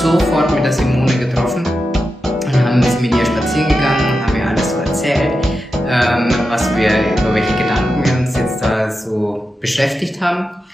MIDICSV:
0, 0, Header, 1, 6, 480
1, 0, Start_track
1, 0, Tempo, 582016
1, 167, Time_signature, 6, 3, 24, 8
1, 7194, End_track
2, 0, Start_track
2, 0, Title_t, "Tenor saxophone"
2, 0, Program_c, 0, 66
2, 0, Note_on_c, 0, 64, 95
2, 150, Note_off_c, 0, 64, 0
2, 155, Note_on_c, 0, 62, 90
2, 668, Note_off_c, 0, 62, 0
2, 2354, Note_on_c, 0, 59, 79
2, 2456, Note_off_c, 0, 59, 0
2, 2579, Note_on_c, 0, 64, 88
2, 2826, Note_on_c, 0, 66, 87
2, 2838, Note_off_c, 0, 64, 0
2, 3042, Note_off_c, 0, 66, 0
2, 3047, Note_on_c, 0, 67, 105
2, 3553, Note_off_c, 0, 67, 0
2, 5214, Note_on_c, 0, 61, 82
2, 5432, Note_on_c, 0, 63, 91
2, 5444, Note_off_c, 0, 61, 0
2, 5569, Note_on_c, 0, 66, 88
2, 5582, Note_off_c, 0, 63, 0
2, 5685, Note_on_c, 0, 64, 91
2, 5697, Note_off_c, 0, 66, 0
2, 5902, Note_off_c, 0, 64, 0
2, 5907, Note_on_c, 0, 66, 96
2, 6843, Note_off_c, 0, 66, 0
2, 7194, End_track
3, 0, Start_track
3, 0, Title_t, "Tine electric piano"
3, 0, Program_c, 1, 4
3, 0, Note_on_c, 1, 52, 65
3, 0, Note_on_c, 1, 56, 62
3, 0, Note_on_c, 1, 59, 61
3, 0, Note_on_c, 1, 61, 60
3, 0, Note_on_c, 1, 66, 72
3, 150, Note_off_c, 1, 52, 0
3, 152, Note_off_c, 1, 59, 0
3, 157, Note_off_c, 1, 66, 0
3, 160, Note_on_c, 1, 52, 73
3, 162, Note_on_c, 1, 59, 66
3, 165, Note_on_c, 1, 55, 68
3, 165, Note_on_c, 1, 62, 69
3, 167, Note_on_c, 1, 66, 84
3, 174, Note_off_c, 1, 56, 0
3, 174, Note_off_c, 1, 61, 0
3, 356, Note_off_c, 1, 52, 0
3, 357, Note_off_c, 1, 59, 0
3, 358, Note_off_c, 1, 55, 0
3, 358, Note_off_c, 1, 62, 0
3, 359, Note_off_c, 1, 66, 0
3, 404, Note_on_c, 1, 62, 60
3, 405, Note_on_c, 1, 59, 58
3, 406, Note_on_c, 1, 55, 58
3, 408, Note_on_c, 1, 52, 65
3, 411, Note_on_c, 1, 66, 69
3, 556, Note_off_c, 1, 59, 0
3, 556, Note_off_c, 1, 62, 0
3, 557, Note_off_c, 1, 55, 0
3, 558, Note_off_c, 1, 52, 0
3, 559, Note_off_c, 1, 66, 0
3, 639, Note_on_c, 1, 52, 62
3, 641, Note_on_c, 1, 55, 57
3, 646, Note_on_c, 1, 66, 64
3, 648, Note_on_c, 1, 59, 53
3, 648, Note_on_c, 1, 62, 54
3, 943, Note_off_c, 1, 52, 0
3, 944, Note_off_c, 1, 55, 0
3, 947, Note_off_c, 1, 66, 0
3, 948, Note_off_c, 1, 59, 0
3, 948, Note_off_c, 1, 62, 0
3, 1123, Note_on_c, 1, 52, 71
3, 1126, Note_on_c, 1, 55, 62
3, 1126, Note_on_c, 1, 59, 71
3, 1128, Note_on_c, 1, 62, 66
3, 1129, Note_on_c, 1, 66, 80
3, 1275, Note_off_c, 1, 52, 0
3, 1277, Note_off_c, 1, 55, 0
3, 1277, Note_off_c, 1, 59, 0
3, 1278, Note_off_c, 1, 62, 0
3, 1278, Note_off_c, 1, 66, 0
3, 1358, Note_on_c, 1, 52, 73
3, 1358, Note_on_c, 1, 59, 70
3, 1359, Note_on_c, 1, 55, 68
3, 1361, Note_on_c, 1, 64, 82
3, 1365, Note_on_c, 1, 62, 72
3, 1663, Note_off_c, 1, 52, 0
3, 1663, Note_off_c, 1, 55, 0
3, 1663, Note_off_c, 1, 59, 0
3, 1664, Note_off_c, 1, 64, 0
3, 1666, Note_off_c, 1, 62, 0
3, 1860, Note_on_c, 1, 59, 70
3, 1861, Note_on_c, 1, 52, 75
3, 1861, Note_on_c, 1, 69, 77
3, 1863, Note_on_c, 1, 55, 68
3, 1864, Note_on_c, 1, 62, 69
3, 2004, Note_off_c, 1, 52, 0
3, 2004, Note_off_c, 1, 59, 0
3, 2004, Note_off_c, 1, 69, 0
3, 2005, Note_off_c, 1, 55, 0
3, 2005, Note_off_c, 1, 62, 0
3, 2083, Note_on_c, 1, 52, 67
3, 2084, Note_on_c, 1, 55, 67
3, 2088, Note_on_c, 1, 66, 74
3, 2091, Note_on_c, 1, 59, 65
3, 2091, Note_on_c, 1, 62, 66
3, 2385, Note_off_c, 1, 52, 0
3, 2386, Note_off_c, 1, 55, 0
3, 2388, Note_off_c, 1, 66, 0
3, 2389, Note_off_c, 1, 59, 0
3, 2389, Note_off_c, 1, 62, 0
3, 2573, Note_on_c, 1, 52, 64
3, 2577, Note_on_c, 1, 59, 54
3, 2578, Note_on_c, 1, 55, 60
3, 2580, Note_on_c, 1, 64, 69
3, 2582, Note_on_c, 1, 62, 61
3, 2720, Note_off_c, 1, 52, 0
3, 2722, Note_off_c, 1, 59, 0
3, 2723, Note_off_c, 1, 55, 0
3, 2724, Note_off_c, 1, 64, 0
3, 2725, Note_off_c, 1, 62, 0
3, 2800, Note_on_c, 1, 52, 66
3, 2802, Note_on_c, 1, 59, 62
3, 2802, Note_on_c, 1, 66, 73
3, 2804, Note_on_c, 1, 55, 63
3, 2804, Note_on_c, 1, 62, 58
3, 3104, Note_off_c, 1, 52, 0
3, 3104, Note_off_c, 1, 59, 0
3, 3105, Note_off_c, 1, 55, 0
3, 3105, Note_off_c, 1, 66, 0
3, 3106, Note_off_c, 1, 62, 0
3, 3286, Note_on_c, 1, 52, 60
3, 3288, Note_on_c, 1, 55, 58
3, 3289, Note_on_c, 1, 59, 56
3, 3293, Note_on_c, 1, 62, 59
3, 3295, Note_on_c, 1, 67, 67
3, 3436, Note_off_c, 1, 52, 0
3, 3437, Note_off_c, 1, 55, 0
3, 3438, Note_off_c, 1, 59, 0
3, 3440, Note_off_c, 1, 62, 0
3, 3441, Note_off_c, 1, 67, 0
3, 3534, Note_on_c, 1, 55, 55
3, 3534, Note_on_c, 1, 62, 57
3, 3536, Note_on_c, 1, 52, 61
3, 3541, Note_on_c, 1, 59, 58
3, 3541, Note_on_c, 1, 67, 67
3, 3756, Note_off_c, 1, 52, 0
3, 3761, Note_off_c, 1, 59, 0
3, 3766, Note_on_c, 1, 52, 89
3, 3767, Note_on_c, 1, 56, 79
3, 3770, Note_off_c, 1, 55, 0
3, 3770, Note_off_c, 1, 62, 0
3, 3771, Note_on_c, 1, 59, 81
3, 3774, Note_off_c, 1, 67, 0
3, 3774, Note_on_c, 1, 61, 82
3, 3775, Note_on_c, 1, 63, 100
3, 3958, Note_off_c, 1, 52, 0
3, 3959, Note_off_c, 1, 56, 0
3, 3961, Note_off_c, 1, 59, 0
3, 3962, Note_off_c, 1, 61, 0
3, 3963, Note_off_c, 1, 63, 0
3, 4010, Note_on_c, 1, 59, 66
3, 4011, Note_on_c, 1, 52, 75
3, 4012, Note_on_c, 1, 61, 73
3, 4013, Note_on_c, 1, 56, 68
3, 4014, Note_on_c, 1, 63, 80
3, 4158, Note_off_c, 1, 59, 0
3, 4159, Note_off_c, 1, 52, 0
3, 4159, Note_off_c, 1, 61, 0
3, 4160, Note_off_c, 1, 56, 0
3, 4160, Note_off_c, 1, 63, 0
3, 4260, Note_on_c, 1, 52, 80
3, 4260, Note_on_c, 1, 56, 72
3, 4262, Note_on_c, 1, 61, 72
3, 4264, Note_on_c, 1, 64, 88
3, 4265, Note_on_c, 1, 59, 76
3, 4553, Note_off_c, 1, 52, 0
3, 4553, Note_off_c, 1, 56, 0
3, 4554, Note_off_c, 1, 61, 0
3, 4556, Note_off_c, 1, 59, 0
3, 4556, Note_off_c, 1, 64, 0
3, 4725, Note_on_c, 1, 52, 77
3, 4725, Note_on_c, 1, 56, 69
3, 4725, Note_on_c, 1, 63, 83
3, 4728, Note_on_c, 1, 59, 73
3, 4730, Note_on_c, 1, 61, 71
3, 4876, Note_off_c, 1, 52, 0
3, 4876, Note_off_c, 1, 56, 0
3, 4876, Note_off_c, 1, 63, 0
3, 4877, Note_off_c, 1, 59, 0
3, 4878, Note_off_c, 1, 61, 0
3, 4971, Note_on_c, 1, 52, 74
3, 4975, Note_on_c, 1, 61, 68
3, 4978, Note_on_c, 1, 59, 67
3, 4979, Note_on_c, 1, 56, 66
3, 4979, Note_on_c, 1, 63, 83
3, 5269, Note_off_c, 1, 52, 0
3, 5271, Note_off_c, 1, 61, 0
3, 5272, Note_off_c, 1, 59, 0
3, 5272, Note_off_c, 1, 63, 0
3, 5273, Note_off_c, 1, 56, 0
3, 5448, Note_on_c, 1, 52, 63
3, 5449, Note_on_c, 1, 59, 57
3, 5450, Note_on_c, 1, 56, 60
3, 5454, Note_on_c, 1, 63, 67
3, 5455, Note_on_c, 1, 61, 58
3, 5597, Note_off_c, 1, 52, 0
3, 5598, Note_off_c, 1, 56, 0
3, 5598, Note_off_c, 1, 59, 0
3, 5600, Note_off_c, 1, 63, 0
3, 5601, Note_off_c, 1, 61, 0
3, 5686, Note_on_c, 1, 52, 65
3, 5687, Note_on_c, 1, 56, 60
3, 5689, Note_on_c, 1, 59, 64
3, 5692, Note_on_c, 1, 61, 63
3, 5693, Note_on_c, 1, 66, 69
3, 5986, Note_off_c, 1, 52, 0
3, 5987, Note_off_c, 1, 56, 0
3, 5987, Note_off_c, 1, 59, 0
3, 5989, Note_off_c, 1, 61, 0
3, 5989, Note_off_c, 1, 66, 0
3, 6153, Note_on_c, 1, 56, 58
3, 6155, Note_on_c, 1, 52, 62
3, 6158, Note_on_c, 1, 61, 61
3, 6159, Note_on_c, 1, 59, 56
3, 6159, Note_on_c, 1, 63, 70
3, 6309, Note_off_c, 1, 56, 0
3, 6310, Note_off_c, 1, 52, 0
3, 6312, Note_off_c, 1, 59, 0
3, 6312, Note_off_c, 1, 61, 0
3, 6312, Note_off_c, 1, 63, 0
3, 6389, Note_on_c, 1, 56, 53
3, 6391, Note_on_c, 1, 52, 63
3, 6395, Note_on_c, 1, 59, 58
3, 6397, Note_on_c, 1, 61, 55
3, 6398, Note_on_c, 1, 66, 71
3, 6697, Note_off_c, 1, 56, 0
3, 6699, Note_off_c, 1, 52, 0
3, 6700, Note_off_c, 1, 59, 0
3, 6701, Note_off_c, 1, 61, 0
3, 6702, Note_off_c, 1, 66, 0
3, 6879, Note_on_c, 1, 52, 74
3, 6881, Note_on_c, 1, 59, 65
3, 6884, Note_on_c, 1, 66, 87
3, 6886, Note_on_c, 1, 56, 72
3, 6886, Note_on_c, 1, 61, 66
3, 6886, Note_on_c, 1, 78, 68
3, 7032, Note_off_c, 1, 52, 0
3, 7033, Note_off_c, 1, 59, 0
3, 7035, Note_off_c, 1, 56, 0
3, 7035, Note_off_c, 1, 66, 0
3, 7036, Note_off_c, 1, 61, 0
3, 7109, Note_off_c, 1, 78, 0
3, 7109, Note_on_c, 1, 59, 69
3, 7110, Note_on_c, 1, 73, 66
3, 7112, Note_on_c, 1, 56, 75
3, 7115, Note_on_c, 1, 52, 82
3, 7115, Note_on_c, 1, 61, 73
3, 7115, Note_on_c, 1, 66, 86
3, 7194, Note_off_c, 1, 52, 0
3, 7194, Note_off_c, 1, 56, 0
3, 7194, Note_off_c, 1, 59, 0
3, 7194, Note_off_c, 1, 61, 0
3, 7194, Note_off_c, 1, 66, 0
3, 7194, Note_off_c, 1, 73, 0
3, 7194, End_track
4, 0, Start_track
4, 0, Title_t, "Slap bass"
4, 0, Program_c, 2, 36
4, 164, Note_on_c, 2, 33, 89
4, 357, Note_off_c, 2, 33, 0
4, 400, Note_on_c, 2, 33, 84
4, 498, Note_off_c, 2, 33, 0
4, 647, Note_on_c, 2, 38, 88
4, 838, Note_off_c, 2, 38, 0
4, 887, Note_on_c, 2, 45, 94
4, 983, Note_off_c, 2, 45, 0
4, 1123, Note_on_c, 2, 33, 77
4, 1221, Note_off_c, 2, 33, 0
4, 1365, Note_on_c, 2, 40, 79
4, 1462, Note_off_c, 2, 40, 0
4, 1607, Note_on_c, 2, 33, 93
4, 1703, Note_off_c, 2, 33, 0
4, 1844, Note_on_c, 2, 33, 82
4, 1941, Note_off_c, 2, 33, 0
4, 2092, Note_on_c, 2, 45, 87
4, 2186, Note_off_c, 2, 45, 0
4, 2323, Note_on_c, 2, 33, 89
4, 2420, Note_off_c, 2, 33, 0
4, 2569, Note_on_c, 2, 38, 76
4, 2951, Note_off_c, 2, 38, 0
4, 3047, Note_on_c, 2, 33, 90
4, 3239, Note_off_c, 2, 33, 0
4, 3294, Note_on_c, 2, 33, 91
4, 3387, Note_off_c, 2, 33, 0
4, 3526, Note_on_c, 2, 38, 99
4, 3718, Note_off_c, 2, 38, 0
4, 3762, Note_on_c, 2, 30, 96
4, 3860, Note_off_c, 2, 30, 0
4, 4003, Note_on_c, 2, 30, 82
4, 4100, Note_off_c, 2, 30, 0
4, 4249, Note_on_c, 2, 37, 86
4, 4344, Note_off_c, 2, 37, 0
4, 4484, Note_on_c, 2, 30, 97
4, 4581, Note_off_c, 2, 30, 0
4, 4725, Note_on_c, 2, 30, 80
4, 4821, Note_off_c, 2, 30, 0
4, 4959, Note_on_c, 2, 42, 89
4, 5057, Note_off_c, 2, 42, 0
4, 5199, Note_on_c, 2, 30, 90
4, 5297, Note_off_c, 2, 30, 0
4, 5447, Note_on_c, 2, 35, 82
4, 5829, Note_off_c, 2, 35, 0
4, 5920, Note_on_c, 2, 30, 90
4, 6113, Note_off_c, 2, 30, 0
4, 6170, Note_on_c, 2, 30, 89
4, 6264, Note_off_c, 2, 30, 0
4, 6405, Note_on_c, 2, 35, 98
4, 6596, Note_off_c, 2, 35, 0
4, 6644, Note_on_c, 2, 42, 97
4, 6740, Note_off_c, 2, 42, 0
4, 6887, Note_on_c, 2, 30, 82
4, 6982, Note_off_c, 2, 30, 0
4, 7123, Note_on_c, 2, 37, 86
4, 7194, Note_off_c, 2, 37, 0
4, 7194, End_track
5, 0, Start_track
5, 0, Title_t, "Muted slap bass strokes"
5, 1007, Note_on_c, 9, 29, 34
5, 1089, Note_off_c, 9, 29, 0
5, 1254, Note_on_c, 9, 29, 33
5, 1336, Note_off_c, 9, 29, 0
5, 1489, Note_on_c, 9, 29, 35
5, 1572, Note_off_c, 9, 29, 0
5, 1976, Note_on_c, 9, 29, 35
5, 2059, Note_off_c, 9, 29, 0
5, 3886, Note_on_c, 9, 29, 36
5, 3968, Note_off_c, 9, 29, 0
5, 4372, Note_on_c, 9, 29, 37
5, 4455, Note_off_c, 9, 29, 0
5, 4844, Note_on_c, 9, 29, 36
5, 4927, Note_off_c, 9, 29, 0
5, 5323, Note_on_c, 9, 29, 35
5, 5406, Note_off_c, 9, 29, 0
5, 6766, Note_on_c, 9, 29, 35
5, 6848, Note_off_c, 9, 29, 0
5, 7008, Note_on_c, 9, 29, 35
5, 7091, Note_off_c, 9, 29, 0
5, 7194, End_track
6, 0, Start_track
6, 0, Title_t, "Drums"
6, 161, Note_on_c, 9, 42, 76
6, 165, Note_on_c, 9, 36, 109
6, 243, Note_off_c, 9, 42, 0
6, 247, Note_off_c, 9, 36, 0
6, 402, Note_on_c, 9, 42, 64
6, 484, Note_off_c, 9, 42, 0
6, 643, Note_on_c, 9, 42, 58
6, 646, Note_on_c, 9, 36, 75
6, 725, Note_off_c, 9, 42, 0
6, 729, Note_off_c, 9, 36, 0
6, 886, Note_on_c, 9, 38, 105
6, 886, Note_on_c, 9, 42, 83
6, 969, Note_off_c, 9, 38, 0
6, 969, Note_off_c, 9, 42, 0
6, 1121, Note_on_c, 9, 42, 56
6, 1204, Note_off_c, 9, 42, 0
6, 1360, Note_on_c, 9, 42, 64
6, 1442, Note_off_c, 9, 42, 0
6, 1601, Note_on_c, 9, 42, 86
6, 1608, Note_on_c, 9, 36, 111
6, 1683, Note_off_c, 9, 42, 0
6, 1690, Note_off_c, 9, 36, 0
6, 1852, Note_on_c, 9, 42, 61
6, 1935, Note_off_c, 9, 42, 0
6, 2088, Note_on_c, 9, 42, 58
6, 2170, Note_off_c, 9, 42, 0
6, 2329, Note_on_c, 9, 38, 108
6, 2329, Note_on_c, 9, 42, 81
6, 2411, Note_off_c, 9, 38, 0
6, 2411, Note_off_c, 9, 42, 0
6, 2574, Note_on_c, 9, 42, 60
6, 2656, Note_off_c, 9, 42, 0
6, 2817, Note_on_c, 9, 42, 58
6, 2899, Note_off_c, 9, 42, 0
6, 3050, Note_on_c, 9, 36, 110
6, 3052, Note_on_c, 9, 42, 73
6, 3133, Note_off_c, 9, 36, 0
6, 3134, Note_off_c, 9, 42, 0
6, 3289, Note_on_c, 9, 42, 58
6, 3371, Note_off_c, 9, 42, 0
6, 3529, Note_on_c, 9, 36, 78
6, 3534, Note_on_c, 9, 42, 59
6, 3612, Note_off_c, 9, 36, 0
6, 3616, Note_off_c, 9, 42, 0
6, 3770, Note_on_c, 9, 38, 100
6, 3770, Note_on_c, 9, 42, 72
6, 3852, Note_off_c, 9, 38, 0
6, 3852, Note_off_c, 9, 42, 0
6, 4010, Note_on_c, 9, 42, 57
6, 4093, Note_off_c, 9, 42, 0
6, 4247, Note_on_c, 9, 42, 59
6, 4330, Note_off_c, 9, 42, 0
6, 4480, Note_on_c, 9, 42, 86
6, 4483, Note_on_c, 9, 36, 109
6, 4562, Note_off_c, 9, 42, 0
6, 4566, Note_off_c, 9, 36, 0
6, 4721, Note_on_c, 9, 42, 60
6, 4804, Note_off_c, 9, 42, 0
6, 4963, Note_on_c, 9, 42, 62
6, 5045, Note_off_c, 9, 42, 0
6, 5197, Note_on_c, 9, 38, 100
6, 5197, Note_on_c, 9, 42, 81
6, 5279, Note_off_c, 9, 38, 0
6, 5279, Note_off_c, 9, 42, 0
6, 5440, Note_on_c, 9, 42, 62
6, 5523, Note_off_c, 9, 42, 0
6, 5686, Note_on_c, 9, 42, 63
6, 5768, Note_off_c, 9, 42, 0
6, 5914, Note_on_c, 9, 42, 86
6, 5921, Note_on_c, 9, 36, 109
6, 5996, Note_off_c, 9, 42, 0
6, 6004, Note_off_c, 9, 36, 0
6, 6162, Note_on_c, 9, 42, 62
6, 6245, Note_off_c, 9, 42, 0
6, 6399, Note_on_c, 9, 42, 59
6, 6402, Note_on_c, 9, 36, 76
6, 6482, Note_off_c, 9, 42, 0
6, 6484, Note_off_c, 9, 36, 0
6, 6640, Note_on_c, 9, 38, 105
6, 6640, Note_on_c, 9, 42, 76
6, 6722, Note_off_c, 9, 38, 0
6, 6722, Note_off_c, 9, 42, 0
6, 6882, Note_on_c, 9, 42, 59
6, 6965, Note_off_c, 9, 42, 0
6, 7117, Note_on_c, 9, 42, 59
6, 7194, Note_off_c, 9, 42, 0
6, 7194, End_track
0, 0, End_of_file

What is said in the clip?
sofort mit der Simone getroffen und haben sie mit ihr spazieren gegangen und haben ihr alles so erzählt, ähm, was wir, über welche Gedanken wir uns jetzt da so beschäftigt haben.